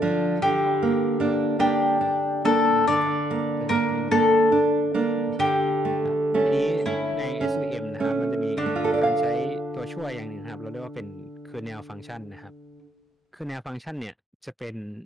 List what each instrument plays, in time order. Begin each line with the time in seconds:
Already playing: nylon-string guitar D3, mandolin A4
0.02 nylon-string guitar F3 D4
0.42 nylon-string guitar D3, mandolin G4
0.83 nylon-string guitar A#3
1.20 nylon-string guitar A#3 D4
1.59 nylon-string guitar A#3 D4, mandolin G4
2.01 nylon-string guitar D4
2.45 nylon-string guitar A#3 D4, mandolin A4
2.87 nylon-string guitar D3, mandolin D5
3.31 nylon-string guitar A#3
3.69 nylon-string guitar A#3 D4, mandolin A#4
4.11 nylon-string guitar A#3 D4, mandolin A4
4.52 nylon-string guitar D4
4.94 nylon-string guitar A#3 D4
5.39 nylon-string guitar D3, mandolin G4
5.85 nylon-string guitar A3
6.34 nylon-string guitar A3 C#4
6.86 nylon-string guitar A3 C#4, mandolin E4
7.41 nylon-string guitar C#4
8.00 nylon-string guitar A3 C#4
8.57 nylon-string guitar D3, mandolin D4
8.66 nylon-string guitar A3
8.76 nylon-string guitar F4
8.84 nylon-string guitar A4
8.94 nylon-string guitar D5
9.03 nylon-string guitar F5